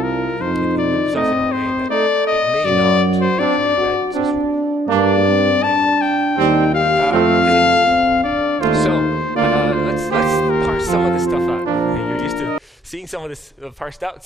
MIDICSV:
0, 0, Header, 1, 6, 480
1, 0, Start_track
1, 0, Tempo, 746269
1, 261, Time_signature, 3, 2, 24, 8
1, 6021, Tempo, 760456
1, 6981, Tempo, 790514
1, 8012, End_track
2, 0, Start_track
2, 0, Title_t, "Cornet"
2, 0, Program_c, 0, 56
2, 20, Note_on_c, 0, 70, 77
2, 264, Note_on_c, 0, 72, 94
2, 274, Note_off_c, 0, 70, 0
2, 499, Note_off_c, 0, 72, 0
2, 503, Note_on_c, 0, 74, 90
2, 738, Note_off_c, 0, 74, 0
2, 744, Note_on_c, 0, 75, 100
2, 976, Note_on_c, 0, 72, 94
2, 986, Note_off_c, 0, 75, 0
2, 1220, Note_off_c, 0, 72, 0
2, 1224, Note_on_c, 0, 74, 112
2, 1456, Note_off_c, 0, 74, 0
2, 1460, Note_on_c, 0, 75, 112
2, 1704, Note_on_c, 0, 74, 125
2, 1714, Note_off_c, 0, 75, 0
2, 1958, Note_off_c, 0, 74, 0
2, 2066, Note_on_c, 0, 72, 99
2, 2180, Note_on_c, 0, 74, 113
2, 2189, Note_off_c, 0, 72, 0
2, 2658, Note_off_c, 0, 74, 0
2, 3136, Note_on_c, 0, 74, 110
2, 3621, Note_on_c, 0, 81, 127
2, 3630, Note_off_c, 0, 74, 0
2, 3868, Note_on_c, 0, 79, 100
2, 3877, Note_off_c, 0, 81, 0
2, 4333, Note_off_c, 0, 79, 0
2, 4337, Note_on_c, 0, 77, 114
2, 4573, Note_off_c, 0, 77, 0
2, 4580, Note_on_c, 0, 77, 126
2, 5285, Note_off_c, 0, 77, 0
2, 5300, Note_on_c, 0, 74, 93
2, 5541, Note_on_c, 0, 72, 85
2, 5550, Note_off_c, 0, 74, 0
2, 6017, Note_off_c, 0, 72, 0
2, 6021, Note_on_c, 0, 74, 102
2, 6253, Note_on_c, 0, 72, 83
2, 6263, Note_off_c, 0, 74, 0
2, 6492, Note_off_c, 0, 72, 0
2, 6496, Note_on_c, 0, 72, 96
2, 6738, Note_on_c, 0, 70, 87
2, 6748, Note_off_c, 0, 72, 0
2, 6972, Note_on_c, 0, 69, 77
2, 6982, Note_off_c, 0, 70, 0
2, 7209, Note_off_c, 0, 69, 0
2, 7213, Note_on_c, 0, 72, 70
2, 7449, Note_off_c, 0, 72, 0
2, 7455, Note_on_c, 0, 70, 80
2, 8012, Note_off_c, 0, 70, 0
2, 8012, End_track
3, 0, Start_track
3, 0, Title_t, "French horn"
3, 0, Program_c, 1, 60
3, 0, Note_on_c, 1, 65, 69
3, 253, Note_off_c, 1, 65, 0
3, 257, Note_on_c, 1, 63, 78
3, 738, Note_on_c, 1, 60, 80
3, 748, Note_off_c, 1, 63, 0
3, 1221, Note_off_c, 1, 60, 0
3, 1225, Note_on_c, 1, 69, 81
3, 1532, Note_off_c, 1, 69, 0
3, 1705, Note_on_c, 1, 66, 87
3, 2182, Note_on_c, 1, 62, 77
3, 2192, Note_off_c, 1, 66, 0
3, 2421, Note_off_c, 1, 62, 0
3, 2424, Note_on_c, 1, 66, 90
3, 2657, Note_off_c, 1, 66, 0
3, 2663, Note_on_c, 1, 62, 88
3, 3144, Note_on_c, 1, 58, 77
3, 3154, Note_off_c, 1, 62, 0
3, 3381, Note_off_c, 1, 58, 0
3, 3388, Note_on_c, 1, 60, 75
3, 3618, Note_off_c, 1, 60, 0
3, 3622, Note_on_c, 1, 62, 84
3, 4090, Note_off_c, 1, 62, 0
3, 4105, Note_on_c, 1, 63, 83
3, 4340, Note_on_c, 1, 67, 80
3, 4350, Note_off_c, 1, 63, 0
3, 4574, Note_off_c, 1, 67, 0
3, 4578, Note_on_c, 1, 65, 86
3, 4813, Note_off_c, 1, 65, 0
3, 4822, Note_on_c, 1, 69, 91
3, 5055, Note_off_c, 1, 69, 0
3, 5059, Note_on_c, 1, 60, 77
3, 5302, Note_on_c, 1, 62, 79
3, 5312, Note_off_c, 1, 60, 0
3, 5536, Note_off_c, 1, 62, 0
3, 5540, Note_on_c, 1, 63, 85
3, 5845, Note_off_c, 1, 63, 0
3, 6017, Note_on_c, 1, 65, 77
3, 6492, Note_on_c, 1, 67, 85
3, 6501, Note_off_c, 1, 65, 0
3, 6970, Note_off_c, 1, 67, 0
3, 6974, Note_on_c, 1, 65, 73
3, 7458, Note_on_c, 1, 62, 65
3, 7467, Note_off_c, 1, 65, 0
3, 8012, Note_off_c, 1, 62, 0
3, 8012, End_track
4, 0, Start_track
4, 0, Title_t, "Trumpet"
4, 0, Program_c, 2, 56
4, 742, Note_on_c, 2, 63, 59
4, 845, Note_off_c, 2, 63, 0
4, 1222, Note_on_c, 2, 63, 65
4, 1325, Note_off_c, 2, 63, 0
4, 2189, Note_on_c, 2, 62, 76
4, 2292, Note_off_c, 2, 62, 0
4, 2664, Note_on_c, 2, 62, 66
4, 2767, Note_off_c, 2, 62, 0
4, 3148, Note_on_c, 2, 62, 79
4, 3315, Note_off_c, 2, 62, 0
4, 4101, Note_on_c, 2, 60, 83
4, 4271, Note_off_c, 2, 60, 0
4, 4579, Note_on_c, 2, 60, 71
4, 4750, Note_off_c, 2, 60, 0
4, 5537, Note_on_c, 2, 65, 69
4, 5709, Note_off_c, 2, 65, 0
4, 6021, Note_on_c, 2, 65, 65
4, 6191, Note_off_c, 2, 65, 0
4, 6496, Note_on_c, 2, 67, 68
4, 6669, Note_off_c, 2, 67, 0
4, 6981, Note_on_c, 2, 65, 58
4, 7151, Note_off_c, 2, 65, 0
4, 7454, Note_on_c, 2, 62, 57
4, 7631, Note_off_c, 2, 62, 0
4, 7941, Note_on_c, 2, 75, 71
4, 8012, Note_off_c, 2, 75, 0
4, 8012, End_track
5, 0, Start_track
5, 0, Title_t, "Trombone"
5, 0, Program_c, 3, 57
5, 738, Note_on_c, 3, 57, 62
5, 841, Note_off_c, 3, 57, 0
5, 1218, Note_on_c, 3, 57, 63
5, 1321, Note_off_c, 3, 57, 0
5, 2177, Note_on_c, 3, 60, 69
5, 2280, Note_off_c, 3, 60, 0
5, 2660, Note_on_c, 3, 60, 66
5, 2763, Note_off_c, 3, 60, 0
5, 3138, Note_on_c, 3, 58, 80
5, 3310, Note_off_c, 3, 58, 0
5, 4099, Note_on_c, 3, 55, 75
5, 4270, Note_off_c, 3, 55, 0
5, 4582, Note_on_c, 3, 57, 89
5, 4752, Note_off_c, 3, 57, 0
5, 5538, Note_on_c, 3, 57, 72
5, 5710, Note_off_c, 3, 57, 0
5, 6016, Note_on_c, 3, 58, 67
5, 6188, Note_off_c, 3, 58, 0
5, 6494, Note_on_c, 3, 58, 64
5, 6668, Note_off_c, 3, 58, 0
5, 6981, Note_on_c, 3, 53, 64
5, 7151, Note_off_c, 3, 53, 0
5, 7456, Note_on_c, 3, 53, 60
5, 7632, Note_off_c, 3, 53, 0
5, 8012, End_track
6, 0, Start_track
6, 0, Title_t, "Tuba"
6, 0, Program_c, 4, 58
6, 0, Note_on_c, 4, 36, 80
6, 181, Note_off_c, 4, 36, 0
6, 260, Note_on_c, 4, 41, 76
6, 661, Note_off_c, 4, 41, 0
6, 1704, Note_on_c, 4, 42, 91
6, 2104, Note_off_c, 4, 42, 0
6, 3141, Note_on_c, 4, 43, 97
6, 3539, Note_off_c, 4, 43, 0
6, 4101, Note_on_c, 4, 39, 91
6, 4499, Note_off_c, 4, 39, 0
6, 4576, Note_on_c, 4, 41, 93
6, 4977, Note_off_c, 4, 41, 0
6, 5535, Note_on_c, 4, 39, 86
6, 5937, Note_off_c, 4, 39, 0
6, 6016, Note_on_c, 4, 38, 85
6, 6414, Note_off_c, 4, 38, 0
6, 6495, Note_on_c, 4, 39, 65
6, 6897, Note_off_c, 4, 39, 0
6, 6981, Note_on_c, 4, 41, 70
6, 7375, Note_off_c, 4, 41, 0
6, 7456, Note_on_c, 4, 34, 66
6, 7858, Note_off_c, 4, 34, 0
6, 8012, End_track
0, 0, End_of_file